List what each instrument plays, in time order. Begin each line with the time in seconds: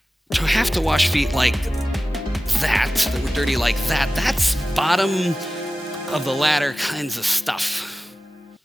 0.30 sub bass F1, string section D#3 G#3 G4, tine electric piano G#3 D#4 F4 G4 C5, synth arpeggio sound D#4, supersaw synth F4 C5 D#5 G5 G#5, kick, snare, closed hi-hat, riser
0.43 synth arpeggio sound F4
0.52 synth arpeggio sound G4, closed hi-hat
0.63 sub bass F1, supersaw synth F4 C5 D#5 G5 G#5, synth arpeggio sound G#4
0.73 synth arpeggio sound C5, kick, snare, closed hi-hat
0.84 sub bass F2, synth arpeggio sound D#4, supersaw synth F4 C5 D#5 G5 G#5, closed hi-hat
0.88 closed hi-hat
0.93 synth arpeggio sound D#4, fm electric piano D#5, closed hi-hat
0.96 closed hi-hat
1.00 closed hi-hat
1.04 synth arpeggio sound F4
1.11 sub bass C#2, string section C#3 A#3 F4, tine electric piano A#3 C#4 F4 G#4, supersaw synth C#4 G#4 D#5 F5 A#5, synth arpeggio sound A#4, kick, snare, closed hi-hat
1.15 tine electric piano C#5
1.24 sub bass C#2, supersaw synth C#4 G#4 D#5 F5 A#5, synth arpeggio sound C#5, fm electric piano D#5
1.33 sub bass C#2, supersaw synth C#4 G#4 D#5 F5 A#5, fm electric piano F5, synth arpeggio sound F5, closed hi-hat
1.44 synth arpeggio sound F4, fm electric piano F5
1.54 sub bass C#2, supersaw synth C#4 G#4 D#5 F5 A#5, synth arpeggio sound F4, kick, snare, closed hi-hat
1.65 synth arpeggio sound G#4, closed hi-hat
1.74 synth arpeggio sound A#4, closed hi-hat
1.78 closed hi-hat
1.81 closed hi-hat
1.85 synth arpeggio sound C#5
1.92 string section C3 G#3 G4, tine electric piano G#3 C4 D#4 G4 C5, synth arpeggio sound D#5, kick, snare, closed hi-hat
2.05 synth arpeggio sound D#4
2.14 synth arpeggio sound D#4, fm electric piano F5, snare, closed hi-hat
2.25 sub bass G#1, supersaw synth G#3 G#4 C5 G5 C6, synth arpeggio sound G4
2.35 synth arpeggio sound G#4, kick, snare, closed hi-hat
2.46 sub bass G#1, supersaw synth G#3 G#4 C5 G5 C6, synth arpeggio sound C5, closed hi-hat
2.50 closed hi-hat
2.55 synth arpeggio sound D#5, fm electric piano G#5, snare, closed hi-hat
2.59 closed hi-hat
2.62 closed hi-hat
2.66 synth arpeggio sound D#4
2.73 string section C#3 G#3 A#3 E4, tine electric piano A#3 C#4 E4 G#4, synth arpeggio sound E4, kick, snare, closed hi-hat
2.77 tine electric piano C5
2.86 synth arpeggio sound G4, fm electric piano E5, snare
2.96 synth arpeggio sound G#4, fm electric piano E5, snare, closed hi-hat
3.06 sub bass C2, supersaw synth C4 G4 C#5 E5 G#5 A#5, synth arpeggio sound A#4, fm electric piano E5, snare
3.16 synth arpeggio sound C5, kick, snare, closed hi-hat
3.27 synth arpeggio sound E4, snare, closed hi-hat
3.36 sub bass C2, supersaw synth C4 G4 C#5 E5 G#5 A#5, synth arpeggio sound E4, snare, closed hi-hat
3.40 closed hi-hat
3.43 closed hi-hat
3.47 synth arpeggio sound G4, snare
3.53 sub bass F1, string section D#3 G#3, tine electric piano G#3 D#4 F4, synth arpeggio sound D#4, supersaw synth F4 C5 D#5 G5 G#5, kick, crash
3.59 tine electric piano C5
4.17 snare
4.28 snare
4.38 kick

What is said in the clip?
to have to wash feet like that, that were dirty like that, that's bottom of the ladder kinds of stuff.